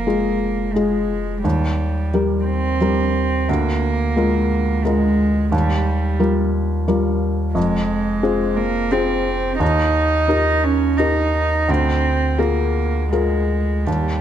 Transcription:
Already playing: sub bass F1, felt piano F2, cello A#3
0.07 felt piano G#3 F4 G#4
0.73 cello G#3, felt piano G#3 F4 G#4
1.42 felt piano D#2, sub bass D#2, cello G3
2.14 felt piano G3 G4 A#4
2.44 cello C4
2.81 felt piano G3 G4 A#4
3.48 sub bass D2, felt piano D2, cello A#3
4.16 felt piano G#3 F4 A#4
4.85 felt piano G#3 F4 A#4, cello G#3
5.52 felt piano D#2, sub bass D#2, cello G3
6.20 felt piano G3 F4 A#4
6.88 felt piano G3 F4 A#4
7.55 sub bass F1, felt piano F2, cello G#3
8.23 felt piano C4 F4 G#4
8.57 cello A#3
8.91 cello C4, felt piano C4 F4 G#4
9.60 felt piano D#2, sub bass D#2, cello D#4
10.28 felt piano D#4 G4 A#4
10.64 cello C#4
10.97 cello D#4, felt piano D#4 G4 A#4
11.68 felt piano D2, sub bass D2, cello C4
12.38 cello A#3, felt piano F4 G#4 A#4
13.10 cello G#3, felt piano F4 G#4 A#4
13.85 sub bass D#2, felt piano D#2, cello G3

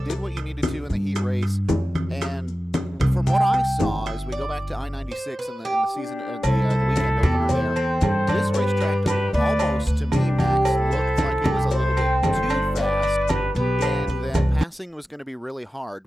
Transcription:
Already playing: upright bass C2, cuban tres A4
0.10 high bongo, high conga, maracas
0.37 high conga, high timbale, maracas
0.63 high bongo, high conga, high timbale, low timbale, maracas
0.90 upright bass G2, high bongo, high conga, maracas
1.16 high bongo, high conga, high timbale, maracas
1.42 high bongo, high conga, high timbale, maracas
1.69 upright bass F2, high bongo, low bongo, high conga, low timbale, maracas
1.95 high bongo, high conga, high timbale, maracas
2.21 high bongo, high conga, high timbale, maracas
2.48 high conga, maracas
2.74 high bongo, high conga, high timbale, low timbale, maracas
3.00 upright bass C2, high bongo, high conga, low conga, high timbale, maracas
3.27 cuban tres G5, high bongo, high conga, low conga, maracas
3.53 high bongo, high conga, high timbale, maracas
3.79 upright bass G1, high bongo, low bongo, high conga, low timbale, maracas
4.06 cuban tres E5, high bongo, high timbale, maracas
4.32 cuban tres D5
5.11 cuban tres C5
5.39 cuban tres B4
5.65 cuban tres G4
5.94 flute D4, muted trumpet G4
6.43 upright bass C2, flute E4, muted trumpet A4, cowbell, high conga, low agogo, maracas
6.70 cuban tres C5, high conga, maracas
6.96 cowbell, high conga, low timbale, low agogo, maracas
7.23 upright bass E2, cuban tres G4, high conga, low conga, low agogo, maracas
7.49 cuban tres E4, flute A4, muted trumpet C5, cowbell, high conga, low conga, maracas
7.76 cuban tres C4, high conga, low agogo, maracas
8.01 upright bass G2, flute A4, muted trumpet C5, cowbell, high conga, low timbale, low agogo, maracas
8.27 cuban tres D4, cowbell, high conga, low agogo, maracas
8.54 cuban tres B3, flute G4, muted trumpet B4, cowbell, high conga, maracas
8.80 cuban tres D4, high conga, low agogo, maracas
9.06 flute G4, muted trumpet B4, cowbell, high conga, low timbale, low agogo, maracas
9.33 upright bass D2, cuban tres B3, flute B4, muted trumpet D5, high conga, maracas
9.59 cuban tres F4, cowbell, high conga, low agogo, maracas
9.86 upright bass D2, cuban tres B4, high conga, maracas
10.12 upright bass C2, flute D4, muted trumpet G4, cowbell, high conga, low timbale, low agogo, maracas
10.38 cuban tres G4, high conga, low agogo, maracas
10.65 flute E4, muted trumpet A4, cowbell, high conga, low agogo, maracas
10.91 cuban tres C5, high conga, maracas
11.18 cowbell, high conga, low timbale, low agogo, maracas
11.44 upright bass C2, cuban tres G4, high conga, low conga, low agogo, maracas
11.70 cuban tres E4, flute A4, muted trumpet C5, cowbell, high conga, maracas
11.97 cuban tres C4, high conga, low agogo, maracas
12.23 upright bass G1, flute A4, muted trumpet C5, cowbell, high conga, low timbale, low agogo, maracas
12.49 cuban tres D4, cowbell, low agogo, maracas
12.76 cuban tres B3, flute B4, muted trumpet D5, cowbell, high conga, maracas
13.02 cuban tres D4, high conga, low agogo, maracas
13.28 flute G4, muted trumpet B4, cowbell, high conga, low timbale, low agogo, maracas
13.55 upright bass B1, cuban tres B3, flute G4, muted trumpet B4, high conga, maracas
13.81 cuban tres F4, cowbell, high conga, low agogo, maracas
14.07 upright bass B1, cuban tres B4, high conga, maracas
14.34 upright bass C2, cowbell, high conga, low timbale, low agogo, maracas

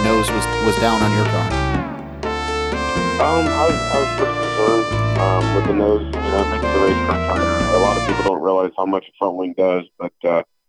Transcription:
Already playing: upright bass A#1, nylon-string guitar D3 G3 D4 E4, trumpet C5
0.03 cuban tres F4, high bongo, high conga
0.27 nylon-string guitar D3 A#3 D4 F4, cuban tres D4, trumpet A#4, high bongo, high conga
0.53 cuban tres A#4, high conga
0.76 nylon-string guitar D3 A#3 D4 F4, high bongo, high conga
1.00 upright bass A1, nylon-string guitar A#3 D4 F4, cuban tres E4, high bongo, high conga
1.25 trumpet A4, muted nylon-string guitar stroke, high bongo, high conga
1.49 upright bass C#2, nylon-string guitar G3 C#4 E4, cuban tres C#4, trumpet G4, high bongo, high conga
1.73 upright bass D2, nylon-string guitar E3 G3 C#4 E4, high bongo, low bongo, high conga
1.99 high bongo
2.23 nylon-string guitar D3 A3 C4 F4, trumpet A4, high bongo, high conga
2.48 cuban tres A4, high conga
2.72 nylon-string guitar D3 A3 C4 F4, trumpet C5, cuban tres D5, high bongo, high conga
2.95 upright bass E2, nylon-string guitar A3 C4 F4, cuban tres A#4, high bongo, high conga, low conga
3.20 trumpet F5, muted nylon-string guitar stroke, high bongo
3.45 nylon-string guitar G3 D4 E4, cuban tres D4, trumpet E5, high bongo, high conga
3.69 upright bass A#1, nylon-string guitar D3 G3 D4 E4, high bongo, low bongo, high conga
3.94 cuban tres F4, high bongo, high conga
4.18 nylon-string guitar D3 A#3 D4 F4, cuban tres D4, trumpet D5, high bongo, high conga
4.43 cuban tres A#4, high conga
4.67 nylon-string guitar D3 A#3 D4 F4, high bongo, high conga
4.91 upright bass A1, nylon-string guitar A#3 D4 F4, cuban tres E4, high bongo, high conga
5.15 trumpet C#5, muted nylon-string guitar stroke, high bongo, high conga
5.40 nylon-string guitar G3 C#4 E4, cuban tres C#4, trumpet A4, high bongo, high conga
5.64 upright bass D2, nylon-string guitar E3 G3 C#4 E4, high bongo, low bongo, high conga
5.89 high bongo
6.13 nylon-string guitar D3 A3 C4 F4, trumpet A4, high bongo, high conga
6.38 cuban tres A4, high conga
6.62 nylon-string guitar D3 A3 C4 F4, trumpet C5, cuban tres D5, high bongo, high conga
6.86 upright bass E2, nylon-string guitar A3 C4 F4, cuban tres A#4, high bongo, high conga, low conga
7.11 trumpet E5, muted nylon-string guitar stroke, high bongo, high conga, low conga
7.35 nylon-string guitar G3 D4 E4, cuban tres D4, trumpet D5, high bongo, high conga
7.59 upright bass A#1, nylon-string guitar D3 G3 D4 E4, high bongo, low bongo, high conga
7.85 cuban tres F4, high bongo, high conga
8.09 nylon-string guitar D3 A#3 D4 F4, cuban tres D4, trumpet A#4, high bongo, high conga

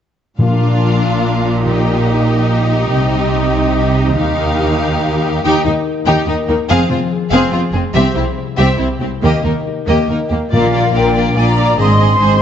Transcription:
0.39 double bass section A#1, timpani A#2, cello section A#2, harp A#2, viola section D4, violin section F4 F5
0.61 harp F3
0.82 harp F4
1.03 harp D5
1.24 harp F5
1.45 harp F4
1.65 harp A#2, timpani A#2, viola section D#4, violin section G4 D#5
1.86 harp A#3
2.08 harp G4
2.29 harp D#5
2.51 harp G4
2.72 harp D#4
2.92 double bass section C2, harp C3, cello section C3
3.14 harp G3
3.35 harp G4
3.56 harp D#5
3.77 harp C5
3.98 harp G4
4.18 double bass section D#2, cello section D#2, harp D#3, viola section D#4, violin section G4 F5
4.39 harp A#3
4.60 harp G4
4.80 harp F5
5.02 harp A#4
5.23 harp G4
5.43 cello section D#2, double bass section D#2, harp D#3, viola section D#4, violin section G4 G5
5.65 cello section D#2, double bass section D#2, harp A#3, violin section D#4 D#5, viola section D#4
5.86 harp G4
6.06 cello section D#2, double bass section D#2, viola section D#4, violin section G4 G5, harp D#5
6.27 cello section D#2, double bass section D#2, viola section D#4, violin section D#4 D#5, harp A#4
6.48 cello section D#2, double bass section D#2, violin section A#3 A#4, viola section D#4, harp G4
6.69 double bass section F1, cello section F2, harp F3, viola section C4, violin section G#4 F5
6.89 double bass section F1, cello section F2, viola section C4, harp C4, violin section F4 C5
7.11 harp G#4
7.30 double bass section F1, cello section F2, viola section C4, violin section G#4 F5, harp F5
7.52 double bass section F1, cello section F2, viola section C4, violin section F4 C5, harp C5
7.73 double bass section F1, cello section F2, viola section C4, violin section C4 G#4, harp G#4
7.93 double bass section C2, cello section C2, harp C3, viola section C4, violin section G4 E5
8.15 double bass section C2, cello section C2, harp G3, viola section C4, violin section E4 C5
8.37 harp E4
8.57 cello section C2, double bass section C2, viola section C4, violin section G4 E5, harp C5
8.78 double bass section C2, cello section C2, viola section C4, violin section E4 C5, harp G4
9.01 cello section C2, double bass section C2, viola section C4, violin section C4 G4, harp E4
9.22 cello section D#2, double bass section D#2, harp D#3, viola section A#3, violin section G4 D#5
9.44 cello section D#2, double bass section D#2, viola section A#3, harp A#3, violin section D#4 A#4
9.67 harp G4
9.87 cello section D#2, double bass section D#2, viola section A#3, violin section G4 D#5, harp D#5
10.08 double bass section D#2, cello section D#2, viola section A#3, violin section D#4 A#4, harp A#4
10.30 double bass section D#2, cello section D#2, viola section A#3, violin section A#3 G4, harp G4
10.51 double bass section A#1, cello section A#2, harp A#2, timpani A#2, violin section A#3 F4 D5, viola section A#4, flute section F5
10.72 violin section A#3 F4 D5, harp A#3
10.93 double bass section A#1, cello section A#2, violin section A#3 F4 D5, harp D4, flute section G5
11.14 violin section A#3 F4 D5, harp A#4
11.35 double bass section A#1, cello section A#2, violin section A#3 F4 D5, harp F4, viola section D5, flute section G#5
11.47 flute section A#5
11.56 violin section A#3 F4 D5, harp D4
11.77 double bass section G#1, harp G#2, cello section G#2, violin section C4 G#4 C5, viola section D#5, flute section C6
11.98 harp C4, violin section C4 G#4 C5
12.18 double bass section G#1, cello section G#2, violin section C4 G#4 C5, harp D#4, viola section C5

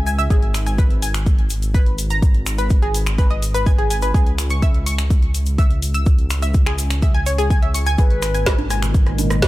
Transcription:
Already playing: detuned saw bass C#2
0.07 synth pluck G#5, shaker
0.19 synth pluck E5, shaker
0.30 detuned saw bass G#1, synth pluck G#4, kick, closed hi-hat, shaker
0.42 closed hi-hat
0.54 finger snap, open hi-hat, shaker
0.66 synth pluck G#5, closed hi-hat, shaker
0.78 synth pluck B4, kick, closed hi-hat, shaker
0.90 closed hi-hat
1.02 synth pluck G#5, open hi-hat, shaker
1.14 finger snap, closed hi-hat, shaker
1.26 kick, closed hi-hat, shaker
1.38 closed hi-hat
1.50 open hi-hat, shaker
1.62 closed hi-hat, shaker
1.74 synth pluck B4, kick, closed hi-hat, shaker
1.86 closed hi-hat
1.98 open hi-hat, shaker
2.10 synth pluck A#5, closed hi-hat, shaker
2.22 kick, closed hi-hat, shaker
2.34 closed hi-hat
2.46 finger snap, open hi-hat, shaker
2.58 synth pluck B4, closed hi-hat, shaker
2.70 kick, closed hi-hat, shaker
2.82 synth pluck G#4, closed hi-hat
2.94 open hi-hat, shaker
3.06 finger snap, closed hi-hat, shaker
3.18 synth pluck B4, kick, closed hi-hat, shaker
3.30 synth pluck D#5, closed hi-hat
3.42 open hi-hat, shaker
3.54 synth pluck B4, closed hi-hat, shaker
3.66 synth pluck G#5, kick, closed hi-hat, shaker
3.78 synth pluck G#4, closed hi-hat
3.90 synth pluck G#5, open hi-hat, shaker
4.02 synth pluck B4, closed hi-hat, shaker
4.14 detuned saw bass C#2, synth pluck G#4, kick, closed hi-hat, shaker
4.26 closed hi-hat
4.38 finger snap, open hi-hat, shaker
4.50 synth pluck C#6, closed hi-hat, shaker
4.62 synth pluck E5, kick, closed hi-hat, shaker
4.74 closed hi-hat
4.86 synth pluck C#6, open hi-hat, shaker
4.98 finger snap, closed hi-hat, shaker
5.10 kick, closed hi-hat, shaker
5.22 closed hi-hat
5.34 open hi-hat, shaker
5.46 closed hi-hat, shaker
5.58 synth pluck E5, kick, closed hi-hat, shaker
5.71 closed hi-hat
5.82 open hi-hat, shaker
5.94 synth pluck E6, closed hi-hat, shaker
6.06 kick, closed hi-hat, shaker
6.18 closed hi-hat
6.30 finger snap, open hi-hat, shaker
6.42 synth pluck E5, closed hi-hat, shaker
6.54 kick, closed hi-hat, shaker
6.66 synth pluck G#4, finger snap, closed hi-hat
6.78 open hi-hat, shaker
6.90 finger snap, closed hi-hat, shaker
7.02 synth pluck E5, kick, closed hi-hat, shaker
7.14 synth pluck G#5, closed hi-hat
7.26 synth pluck C#5, open hi-hat, shaker
7.38 synth pluck G#4, closed hi-hat, shaker
7.50 synth pluck G#5, kick, closed hi-hat, shaker
7.62 synth pluck E5, closed hi-hat
7.74 synth pluck C#6, open hi-hat, shaker
7.86 synth pluck G#5, closed hi-hat, shaker
7.98 detuned saw bass G#1, ambient pad G#2 A#2 B2 D#3 D#4, synth pluck G#4, analog synth lead B4, kick, closed hi-hat, shaker
8.10 closed hi-hat
8.22 finger snap, cross-stick, open hi-hat, shaker
8.34 synth pluck G#5, closed hi-hat, shaker
8.46 synth pluck B4, kick, cross-stick, snare, closed hi-hat, shaker
8.58 closed hi-hat, high conga
8.70 synth pluck G#5, cross-stick, open hi-hat, shaker
8.82 finger snap, closed hi-hat, shaker
8.94 kick, closed hi-hat, shaker
9.06 cross-stick, closed hi-hat
9.18 open hi-hat, high conga, shaker
9.30 cross-stick, closed hi-hat, shaker
9.42 synth pluck B4, analog synth lead C#5, kick, snare, closed hi-hat, shaker

